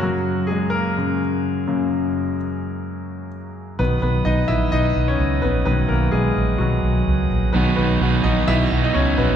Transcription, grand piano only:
X:1
M:4/4
L:1/16
Q:"Swing 16ths" 1/4=128
K:B
V:1 name="Grand piano"
[F,F]4 [G,G]2 [A,A]8- [A,A]2- | [A,A]12 z4 | [B,B]2 [B,B]2 [Dd]2 [Ee]2 [Dd]3 [Cc]3 [B,B]2 | B2 [A,A]2 [G,G]4 [F,F]6 z2 |
B2 [B,B]4 [Dd]2 [Ee]3 [Dd] [Cc]2 [B,B]2 |]
V:2 name="Grand piano" clef=bass
[F,,C,]2 z6 [F,,C,A,]2 z4 [F,,C,A,]2- | [F,,C,A,]4 z12 | [D,F,]16 | [D,F,B,]6 z8 z2 |
[D,F,B,]6 z8 z2 |]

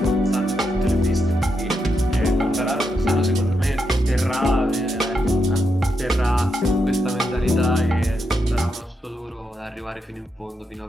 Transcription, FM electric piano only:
X:1
M:4/4
L:1/8
Q:"Swing 16ths" 1/4=109
K:F#phr
V:1 name="FM electric piano"
[G,B,DF]3 [G,B,DE]4- [G,B,DE] | [A,CEF]3 [A,CEF]4- [A,CEF] | [A,CEF]3 [A,CEF]4- [A,CEF] | [G,B,DF]3 [G,B,DE]4 z |]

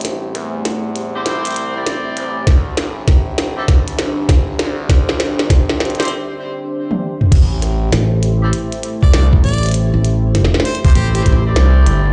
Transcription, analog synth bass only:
X:1
M:4/4
L:1/16
Q:"Swing 16ths" 1/4=99
K:Ddor
V:1 name="Analog synth bass" clef=bass
A,,,2 E,,6 C,,4 z2 A,,,2 | D,,2 A,,,6 G,,,2 G,,,4 D,,2- | D,,2 A,,,6 z8 | A,,,4 z8 C,,2 z2 |
z6 z A,,, z4 C,,2 G,,,2 |]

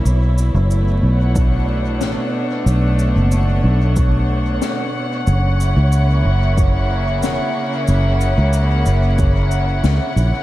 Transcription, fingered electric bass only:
X:1
M:4/4
L:1/16
Q:1/4=92
K:Bm
V:1 name="Fingered electric bass" clef=bass
B,,,3 F,,,3 B,,,6 A,,, z3 | B,,,3 F,,,3 B,,,6 z4 | F,,,3 C,,3 F,,,6 E,,, z3 | F,,,3 C,,3 F,,,6 C,, z ^A,,, z |]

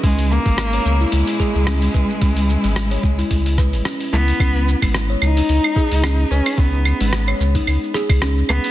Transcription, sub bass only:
X:1
M:4/4
L:1/16
Q:"Swing 16ths" 1/4=110
K:B
V:1 name="Sub bass" clef=bass
C,,3 G,,,3 C,, z C,, z2 C,,3 C,, z | C,,3 G,,,3 C,, z C,,3 G,,, z2 C,, z | C,,3 G,,,3 C,, z C,, z2 C,,3 C,, z | C,,3 G,,,3 C,, z C,, z2 C,,3 C,, z |]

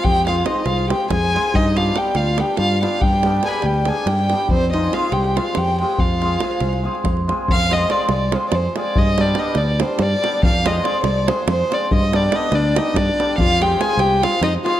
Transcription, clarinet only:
X:1
M:7/8
L:1/16
Q:1/4=142
K:none
V:1 name="Clarinet"
G2 F2 _E2 F2 G2 _A4 | _E2 F2 G2 F2 G2 F2 F2 | G4 _A/2 B/2 A G2 A2 G4 | C2 _E2 F2 G2 F2 G2 G2 |
F8- F2 z4 | z12 z2 | z12 z2 | z12 z2 |
z6 D2 _E2 D4 | F2 G2 _A2 G2 F2 _E2 F2 |]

